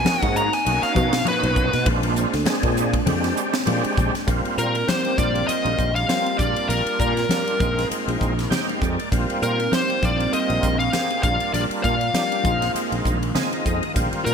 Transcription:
Already playing: A#3 D#4 G#5
0.04 A#3 C#4 D#4 F#4, snare, ride, high conga
0.23 G#2 F#5, kick, ride
0.36 A#5, hi-hat pedal
0.53 G#5, snare, ride
0.65 B1 A#3 C#4 D#4 F#4, ride, muted conga
0.83 F5, snare, ride
0.95 B2, kick, hi-hat pedal, high conga
1.13 snare, ride
1.24 A#2 C#4 D#4 F#4 B4, ride, high conga
1.43 B1, ride
1.56 kick, hi-hat pedal, muted conga
1.73 B2, snare, ride
1.85 A#1 G#3 C4 D4 F4, kick, ride, muted conga
2.03 ride
2.16 hi-hat pedal, muted conga
2.33 D2, snare, ride
2.45 G#3 C4 D4 G#4, snare, ride, high conga
2.63 A#2, kick, ride
2.77 hi-hat pedal
2.94 kick, ride
3.05 F2 G#3 C4 D4 G4, ride, muted conga, high conga, low conga
3.24 snare, ride
3.37 hi-hat pedal
3.53 snare, ride
3.66 A#2 G#3 C4 D4 G4, ride, high conga
3.84 muted fretless electric bass stroke, ride
3.97 A#1, kick, hi-hat pedal, muted conga, low conga
4.14 muted fretless electric bass stroke, snare, ride
4.27 A#1 G3 A#3 C4 D#4 F4, kick, hi-hat pedal, ride, muted conga
4.45 ride
4.57 A#2 A#4, hi-hat pedal, muted conga
4.75 ride
4.87 G3 A#3 C4 G4 C5, snare, hi-hat pedal, ride, high conga
5.05 ride
5.17 A#1 G3 A#3 C4 F4 G4 D5, kick, hi-hat pedal, high conga
5.35 ride
5.47 D#5, muted fretless electric bass stroke, hi-hat pedal, ride, muted conga
5.65 A#1, ride
5.79 A#1, kick, hi-hat pedal
5.95 F5, ride
6.08 G3 A#3 C4 F4, snare, hi-hat pedal, ride, muted conga, high conga
6.26 ride
6.38 A#1 G3 A#3 D4 F4 D5, kick, hi-hat pedal
6.56 ride
6.69 A#1 A#4, hi-hat pedal, ride, muted conga
6.87 ride
7.00 A#2 A#4, kick, hi-hat pedal, muted conga
7.17 snare, ride
7.29 G3 A#3 D4 F4, snare, hi-hat pedal, ride, high conga
7.47 ride
7.59 A#1 G#3 C4 D#4 F4, kick, hi-hat pedal, high conga
7.79 snare, ride
7.91 muted fretless electric bass stroke, hi-hat pedal, ride, muted conga
8.07 A#1, ride
8.21 A#1, kick, hi-hat pedal, high conga
8.39 snare, ride
8.50 G#3 C4 D#4 G4 G5, snare, hi-hat pedal, ride, muted conga, high conga, low conga
8.67 F5, ride
8.81 F2 D5, kick, hi-hat pedal
8.99 ride
9.11 A#1 G3 A#3 C4 D#4 F4, kick, hi-hat pedal, ride, muted conga
9.30 ride
9.42 A#2 A#4, hi-hat pedal, muted conga
9.60 ride
9.71 G3 A#3 C4 G4 C5, snare, hi-hat pedal, ride, high conga
9.90 ride
10.01 A#1 G3 A#3 C4 F4 D5 G5, kick, hi-hat pedal, high conga
10.20 ride
10.33 D#5, muted fretless electric bass stroke, hi-hat pedal, ride, muted conga
10.49 A#1, ride
10.63 A#1, kick, hi-hat pedal
10.79 F5, ride
10.92 A#3 C4 G4 G#4, snare, hi-hat pedal, ride, muted conga, high conga
11.10 ride
11.23 A#1 G3 A#3 D4 F4 F5, kick, hi-hat pedal
11.40 ride
11.53 A#1 D5, hi-hat pedal, ride, muted conga
11.71 ride
11.84 A#2 F5, kick, hi-hat pedal, muted conga
12.01 ride
12.14 G3 A#3 D4 G4, snare, hi-hat pedal, ride, high conga
12.32 ride
12.43 A#1 D#3 G#3 C4 D#4 F4, kick, hi-hat pedal, high conga
12.62 snare, ride
12.74 muted fretless electric bass stroke, hi-hat pedal, ride, muted conga
12.92 A#1, ride
13.05 A#1, kick, hi-hat pedal, high conga
13.23 ride
13.34 G#3 C4 D#4 F4 G#5, snare, hi-hat pedal, ride, muted conga, high conga, low conga
13.51 D#5, ride
13.66 F2, kick, hi-hat pedal
13.83 ride
13.94 A#1 G3 A#3 C4 F4, kick, hi-hat pedal, ride, muted conga
14.13 muted fretless electric bass stroke, ride
14.25 A#2 A#4, hi-hat pedal, muted conga

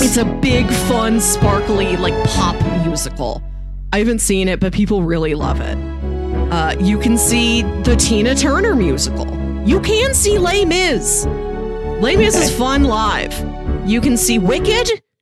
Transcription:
Already playing: E1 B2 G#3 B3 E4 G#4 B4 G#5
0.19 E1 E2 G#3 E4
0.50 F#1 F#2 C#3 F#3 A3 C#4 F#4 C#5 F#5, taiko
0.81 F#1 F#2 A3 C#4, taiko rim
1.11 G#4 G#5
1.42 F#1 F#2 A3 F#4, taiko
1.73 F#1 F#2 A3 C#4 A4 A5
2.04 F#1 F#2 A3, taiko low
2.34 F#1 F#2 A3 F#4, taiko
2.64 F#1 F#2 E3 A3 C#4 E4 E5, taiko rim
5.40 C#2 E3 G#3 E4 C#5 E5 G#5, taiko
5.71 C#2 G#3
6.02 C#2 C#4 F#4 F#5
6.32 C#2 E3, taiko
6.62 C#2 E3 G#3 G#4 G#5
6.94 C#2 C#4
7.24 C#2 E3, taiko
7.55 C#2 G#3, taiko low
7.85 C#2 E3 G#3 C#4 C#5, taiko
8.16 C#2 G#3
8.47 C#2 C#4
8.77 C#2 E3 E4 E5, taiko
9.08 C#2 E3 G#3 E4 E5
9.38 C#2 C#4
9.69 C#2 E3, taiko
9.99 C#2 G#3, taiko low
10.30 D1 D2 D3 F#3 F#4 F#5, taiko
10.60 D2 F#3
10.91 D2 A3 G#4 G#5
11.22 D2 D3, taiko
11.52 D2 D3 F#3 A4 A5
11.83 D2 A3
12.14 D2 D3, taiko
12.44 D2 F#3, taiko low
12.75 D2 D3 F#3 D4 D5, taiko
13.05 D2 F#3
13.36 D2 A3
13.67 D2 D3 F#4 F#5, taiko
13.96 D2 D3 F#3 F#4 F#5
14.28 D2 A3
14.58 D2 D3, taiko

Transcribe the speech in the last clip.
It's a big, fun, sparkly, like pop musical. I haven't seen it, but people really love it. Uh, you can see the Tina Turner musical. You can see Les Mis. Les Mis Okay. is fun live. You can see Wicked.